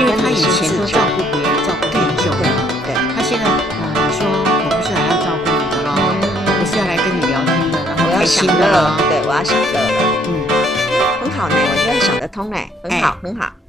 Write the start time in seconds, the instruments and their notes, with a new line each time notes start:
Already playing: steel-string acoustic guitar C#3, five-string banjo A3
0.07 five-string banjo A4
0.18 steel-string acoustic guitar D3, five-string banjo F#4
0.33 five-string banjo D4
0.43 steel-string acoustic guitar D3 A3 D4 F#4, mandolin A3 F#4 D5 A5, five-string banjo D4
0.57 five-string banjo D4, steel-string acoustic guitar D4 F#4
0.69 steel-string acoustic guitar A2, five-string banjo D4
0.82 five-string banjo D4
0.93 steel-string acoustic guitar D3 A3 D4 F#4, mandolin A3 F#4 D5 A5, five-string banjo A3
1.08 five-string banjo D4
1.19 steel-string acoustic guitar D3, five-string banjo A3
1.33 five-string banjo B4
1.44 steel-string acoustic guitar D3 A3 D4 F#4, mandolin A3 F#4 D5 A5, five-string banjo D4
1.54 five-string banjo A4 B4
1.69 steel-string acoustic guitar A2, five-string banjo A4
1.82 five-string banjo D5
1.94 steel-string acoustic guitar D3 A3 D4 F#4, mandolin A3 F#4 D5 A5, five-string banjo D4
2.08 five-string banjo D4, steel-string acoustic guitar D4 F#4
2.18 steel-string acoustic guitar G2, five-string banjo B4
2.32 five-string banjo A4
2.44 steel-string acoustic guitar D3 G3 B3 G4, mandolin B3 G4 D5 G5, five-string banjo G4
2.58 steel-string acoustic guitar B3 G4, five-string banjo A4
2.69 steel-string acoustic guitar B2, five-string banjo B4
2.84 five-string banjo D4
2.95 steel-string acoustic guitar C3, five-string banjo G3, mandolin B3 G4 D5 G5
3.09 five-string banjo D4
3.20 steel-string acoustic guitar D3, five-string banjo F#4
3.34 five-string banjo A4
3.45 steel-string acoustic guitar D3 A3 D4 F#4, mandolin A3 F#4 D5 A5, five-string banjo D4
3.58 steel-string acoustic guitar D4 F#4, five-string banjo D5
3.70 steel-string acoustic guitar A2, five-string banjo D4
3.84 five-string banjo D4
3.95 steel-string acoustic guitar D3 A3 D4 F#4, mandolin A3 F#4 D5 A5, five-string banjo D4
4.09 five-string banjo A3, steel-string acoustic guitar D4 F#4
4.20 steel-string acoustic guitar D3, five-string banjo A3
4.34 five-string banjo D4
4.45 steel-string acoustic guitar D3 A3 D4 F#4, mandolin A3 F#4 D5 A5, five-string banjo D4
4.58 five-string banjo A3, steel-string acoustic guitar D4 F#4
4.71 steel-string acoustic guitar A2, five-string banjo E5
4.85 five-string banjo F#5
4.95 steel-string acoustic guitar D3 A3 D4 F#4, mandolin A3 F#4 D5 A5, five-string banjo D4
5.09 steel-string acoustic guitar D4 F#4, five-string banjo F#4
5.21 steel-string acoustic guitar D3, five-string banjo A3
5.45 steel-string acoustic guitar D3 A3 D4 F#4, mandolin A3 F#4 D5 A5, five-string banjo A4
5.60 five-string banjo A3
5.71 steel-string acoustic guitar B2, five-string banjo A4
5.85 five-string banjo D4
5.96 steel-string acoustic guitar A2, mandolin A3 F#4 D5 A5, five-string banjo D4
6.10 five-string banjo A3
6.22 steel-string acoustic guitar G2, five-string banjo D5
6.36 five-string banjo B3
6.46 steel-string acoustic guitar D3 G3 B3 G4, mandolin B3 G4 D5 G5, five-string banjo B4
6.60 five-string banjo G3
6.72 steel-string acoustic guitar D3, five-string banjo G4
6.86 five-string banjo D4
6.96 steel-string acoustic guitar D3 G3 B3 G4, mandolin B3 G4 D5 G5, five-string banjo B4
7.10 five-string banjo G3, steel-string acoustic guitar B3 G4
7.22 steel-string acoustic guitar C3, five-string banjo B4
7.36 five-string banjo C4
7.46 steel-string acoustic guitar E3 G3 C4 E4, mandolin C4 E4 C5 G5, five-string banjo E4
7.60 five-string banjo C4, steel-string acoustic guitar C4 E4
7.72 steel-string acoustic guitar G2, five-string banjo C5
7.86 five-string banjo E4
7.97 steel-string acoustic guitar E3 G3 C4 E4, mandolin C4 E4 C5 G5, five-string banjo C5
8.11 steel-string acoustic guitar C4 E4, five-string banjo E4
8.22 steel-string acoustic guitar D3, five-string banjo D5
8.37 five-string banjo D4
8.47 steel-string acoustic guitar D3 A3 D4 F#4, mandolin A3 F#4 D5 A5, five-string banjo F#5
8.62 five-string banjo A3, steel-string acoustic guitar D4 F#4
8.73 steel-string acoustic guitar A2, five-string banjo D5
8.87 five-string banjo D4
8.98 steel-string acoustic guitar D3 A3 D4 F#4, mandolin A3 F#4 D5 A5, five-string banjo F#4
9.12 five-string banjo D4, steel-string acoustic guitar D4 F#4
9.23 steel-string acoustic guitar D3
9.48 steel-string acoustic guitar D3 A3 D4 F#4, mandolin A3 F#4 D5 A5, fiddle C5
9.62 steel-string acoustic guitar D4 F#4, fiddle D5
9.74 steel-string acoustic guitar A2, fiddle D5
9.88 fiddle C5
9.99 steel-string acoustic guitar D3 A3 D4 F#4, mandolin A3 F#4 D5 A5
10.13 steel-string acoustic guitar D4 F#4
10.24 steel-string acoustic guitar D3
10.49 steel-string acoustic guitar D3 A3 D4 F#4, mandolin A3 F#4 D5 A5, fiddle C5
10.63 steel-string acoustic guitar D4 F#4, fiddle D5
10.75 steel-string acoustic guitar B2, fiddle D5
10.89 fiddle C5
10.99 steel-string acoustic guitar A2, mandolin A3 F#4 D5 A5
11.25 steel-string acoustic guitar G2
11.50 steel-string acoustic guitar D3 G3 B3 G4, mandolin B3 G4 D5 G5, fiddle C5
11.65 fiddle D5
11.75 steel-string acoustic guitar D3, fiddle D5
11.89 fiddle B4
12.00 steel-string acoustic guitar D3 G3 B3 G4, mandolin B3 G4 D5 G5
12.14 steel-string acoustic guitar B3 G4